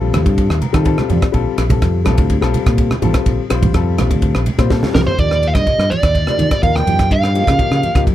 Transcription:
Already playing: A#1 G3 C4 F4 A4
0.13 D#2, cross-stick, ride, high conga, low conga
0.26 G2, kick, ride
0.38 kick, ride
0.50 D#2, cross-stick
0.62 A#5, ride, high conga
0.73 D#3 G3 C4 F4 A4 G5, kick, cross-stick, ride
0.85 G3 C4 F4 A4 F5, kick, ride
0.98 cross-stick, high conga
1.10 F2 D5, ride, low conga
1.22 kick, cross-stick, ride
1.32 A#1 G3 C4 F4 A4, kick, ride
1.58 A#1, cross-stick, ride
1.70 G3 C4 F4 A4, kick, ride, high conga
1.82 F2, kick, cross-stick, ride
2.05 A#1 G3 C4 F4 A4, cross-stick, ride, high conga, low conga
2.18 D2, kick, ride
2.30 kick, ride
2.41 A#1 G3 C4 F4 A4, cross-stick
2.54 ride, high conga
2.66 A#2, kick, cross-stick, ride
2.78 kick, ride
2.91 cross-stick, high conga
3.02 A1 G3 C4 F4 A4, ride, low conga
3.14 kick, cross-stick, ride
3.26 A#1, kick, ride
3.50 A#1 G3 C4 F4 C5, cross-stick, ride
3.63 kick, ride, high conga, low conga
3.74 F2 G3 C4 F4 A4, kick, cross-stick, ride
3.98 A#1, cross-stick, ride, high conga, low conga
4.11 D2, kick, ride
4.22 kick, ride
4.35 A#1, cross-stick
4.46 ride, high conga
4.58 A#2 G3 C4 F4 C5, kick, cross-stick, ride
4.70 G3 C4 F4 A4, kick, snare
4.83 snare, high conga
4.94 C2 A#4, snare, low conga
5.07 C5, floor tom
5.19 D#2 F3 A#3 D#4 G4 D5, kick, ride
5.31 cross-stick
5.43 ride
5.47 F5
5.55 G2 D#5, kick, cross-stick, ride, high conga
5.67 kick, ride
5.78 G2, cross-stick
5.90 D5, ride, low conga
6.03 D#2, kick, cross-stick, ride
6.15 kick, ride
6.27 F3 A#3 D#4 G4, cross-stick, high conga
6.38 D#3, ride, high conga, low conga
6.51 kick, cross-stick, ride
6.62 D#2 F3 A#3 D#4 A#4 F5, kick, ride
6.76 G5, cross-stick, high conga
6.86 F#2 F3 A#3 D#4 G4, ride, low conga
6.99 kick, cross-stick, ride
7.11 G2 F5, kick, ride
7.23 cross-stick
7.34 F3 A#3 D#4 G4, ride
7.47 C#3, kick, cross-stick, ride, high conga
7.59 F3 A#3 D#4 G4, kick, ride
7.71 C#3, cross-stick
7.83 ride, low conga
7.94 C#2 F3 A#3 D#4 G4, kick, cross-stick, ride
8.07 F#2, kick, ride

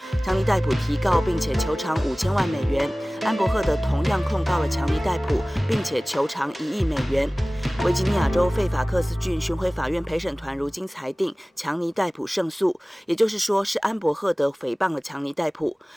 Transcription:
Already playing: A3 C4 G4 C5
0.12 kick, darbuka tek
0.28 A1, ride, darbuka tek
0.53 darbuka tek
0.70 snare, ride, darbuka tek
0.96 darbuka tek
1.11 A3 C4 A4, kick, ride, darbuka tek
1.37 ride, darbuka tek
1.54 A3 F4, kick, ride, darbuka tek
1.58 A4
1.79 darbuka tek
1.96 kick, open hi-hat, darbuka tek
2.21 G1, ride, darbuka tek
2.38 A2, snare, ride, darbuka tek
2.62 kick, darbuka tek
2.79 D5, ride, darbuka tek
3.04 darbuka tek
3.21 A3 E5, ride, darbuka tek
3.30 D5
3.40 E5
3.46 kick, darbuka tek
3.63 A#1 D4, ride, darbuka tek
3.88 D2, darbuka tek
4.05 D5, snare, ride, darbuka tek
4.30 ride, darbuka tek
4.46 E3 F5 A#5, snare, ride, darbuka tek
4.71 darbuka tek
4.88 A3 A4 F5, kick, ride, darbuka tek
5.13 darbuka tek
5.28 kick, ride, darbuka tek
5.54 G1, snare, darbuka tek
5.71 D4, snare, ride, darbuka tek
5.96 darbuka tek
6.13 ride, darbuka tek
6.39 darbuka tek
6.46 G4
6.55 ride, darbuka tek
6.80 kick, darbuka tek
6.96 G1, snare, ride, darbuka tek
7.22 darbuka tek
7.38 A3, kick, ride, darbuka tek
7.62 snare, ride, darbuka tek
7.79 C2 A3 F4 A#5, snare, ride, darbuka tek
8.05 D2, snare, ride, darbuka tek
8.16 A3
8.21 A1 A3 C4, kick
8.26 G4

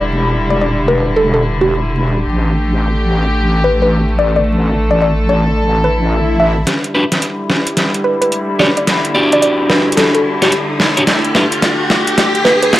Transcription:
Already playing: E1 D3 G3 E4
0.50 D5
0.61 D5
0.88 B4
1.16 A4
1.34 A4
1.61 G4
2.27 A1 A3 G4
3.64 B4
3.82 B4
4.19 D5
4.36 D5
4.47 A4
4.91 D5
5.02 D5
5.29 D5
5.57 swell
5.84 B4
6.40 E5
6.67 D3 G3 E4, snare, closed hi-hat, riser
6.84 closed hi-hat
6.95 D4 F#4 G4 B4
7.12 snare, closed hi-hat
7.22 closed hi-hat
7.50 snare
7.67 closed hi-hat
7.77 snare, closed hi-hat
7.94 closed hi-hat
8.04 B4
8.22 B4, closed hi-hat
8.32 closed hi-hat
8.59 D4 F#4 G4 C#5 D5, snare
8.77 D5, closed hi-hat
8.87 snare, closed hi-hat
9.05 closed hi-hat
9.15 D4 F#4 G4 D5
9.32 D5, closed hi-hat
9.42 D5, closed hi-hat
9.70 B4, snare
9.92 closed hi-hat
9.97 A4, snare, closed hi-hat
10.15 A4, closed hi-hat
10.42 D4 F#4 G4 C#5, snare, closed hi-hat
10.52 closed hi-hat
10.80 snare
10.97 D4 F#4 G4 C#5, closed hi-hat
11.07 A3 G4, snare, closed hi-hat
11.25 closed hi-hat
11.35 D4 E4 G4 B4, snare
11.52 closed hi-hat
11.62 snare, closed hi-hat
11.90 snare
12.07 closed hi-hat
12.18 snare, closed hi-hat
12.35 closed hi-hat
12.45 B4, snare
12.62 B4, closed hi-hat
12.73 snare, closed hi-hat
12.76 closed hi-hat

